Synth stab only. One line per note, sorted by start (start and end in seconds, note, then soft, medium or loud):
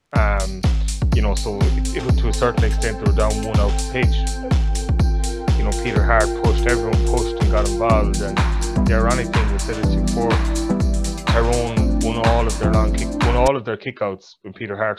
7.89 8.72 E3 medium
7.89 8.73 G3 medium
7.89 8.73 B3 medium
7.89 8.73 D4 medium
8.75 9.80 E3 medium
8.75 9.81 G3 medium
8.75 9.81 B3 medium
8.75 9.81 E4 loud
9.83 10.66 E3 medium
9.83 10.66 G3 medium
9.83 10.66 B3 medium
9.83 10.67 D4 medium
10.69 11.51 E3 medium
10.69 11.51 G3 medium
10.69 11.52 B3 medium
10.69 11.52 E4 loud
11.76 12.60 F3 medium
11.76 12.60 A3 medium
11.76 12.60 C4 medium
11.76 12.60 D4 medium
12.62 13.48 F3 medium
12.62 13.48 A3 medium
12.62 13.48 C4 medium
12.62 13.48 E4 loud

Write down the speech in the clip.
Um, you know, so it, it, to a certain extent they were down one out the pitch. You know, Peter Harte pushed, everyone pushed and got involved. And the ironic thing, I said this before, Tyrone won all of their long kick, won all of their kickouts when Peter Harte